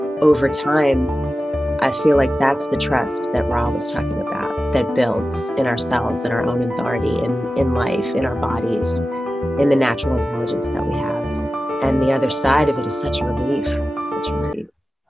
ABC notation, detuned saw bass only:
X:1
M:4/4
L:1/16
Q:1/4=99
K:Ephr
V:1 name="Detuned saw bass" clef=bass
z2 D,, z3 D,, D,, z2 D,, z3 D,, z | z2 D,, z3 D,, D,, z2 D,, z3 D,, z | z2 E,, z3 E,, E,, z2 E,, z3 E,, z | z2 E,, z3 E,, E,, z2 E,, z3 E,, z |
z2 D,, z3 D,, D,, z2 D,, z3 D,, z | z2 D,, z3 D,, D,, z2 D,, z3 D,, z |]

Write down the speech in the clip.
over time, I feel like that's the trust that Ra was talking about that builds in ourselves, in our own authority, in, in life, in our bodies, in the natural intelligence that we have. And the other side of it is such a relief. It's such a relief.